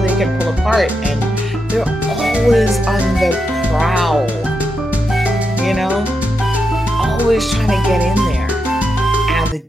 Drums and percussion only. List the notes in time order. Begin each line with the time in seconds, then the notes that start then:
0.08 cowbell, high conga, maracas
0.25 high conga
0.40 cowbell, high conga, maracas
0.56 high conga, maracas
0.73 cowbell, high conga, maracas
0.89 cowbell, high conga, maracas
1.05 cowbell, high conga, maracas
1.21 cowbell, high conga, maracas
1.37 cowbell, high conga, maracas
1.54 high conga
1.70 cowbell, high conga, maracas
1.86 high conga, low conga, maracas
2.02 cowbell, high conga, low conga, maracas
2.18 high conga, maracas
2.34 cowbell, high conga, maracas
2.51 high conga, maracas
2.66 cowbell, maracas
2.83 high conga, maracas
2.99 cowbell, high conga, maracas
3.16 high conga, maracas
3.31 cowbell, high conga, maracas
3.48 cowbell, high conga
3.63 cowbell, high conga, maracas
3.80 cowbell, high conga, maracas
3.96 cowbell, high conga, maracas
4.12 high conga
4.28 cowbell, high conga, maracas
4.44 high conga, low conga, maracas
4.60 cowbell, high conga, low conga, maracas
4.77 high conga
4.93 cowbell, high conga, maracas
5.09 high conga, maracas
5.25 cowbell, maracas
5.41 high conga, maracas
5.57 cowbell, high conga, maracas
5.73 high conga, maracas
5.90 cowbell, high conga, maracas
6.06 cowbell, high conga, maracas
6.22 cowbell, high conga, maracas
6.38 cowbell, maracas
6.54 cowbell, high conga, maracas
6.71 high conga
6.87 cowbell, high conga, maracas
7.03 high conga, low conga, maracas
7.19 cowbell, high conga, maracas
7.36 high conga
7.52 cowbell, high conga, maracas
7.68 high conga, maracas
7.84 cowbell, maracas
8.00 high conga, maracas
8.16 cowbell, high conga, maracas
8.33 high conga, maracas
8.49 cowbell, high conga, maracas
8.65 cowbell, high conga, maracas
8.81 cowbell, high conga, maracas
8.97 cowbell, maracas
9.14 cowbell, high conga, maracas
9.30 high conga
9.46 cowbell, high conga, maracas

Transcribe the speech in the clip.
they can pull apart. And they're always on the prowl, you know, always trying to get in there and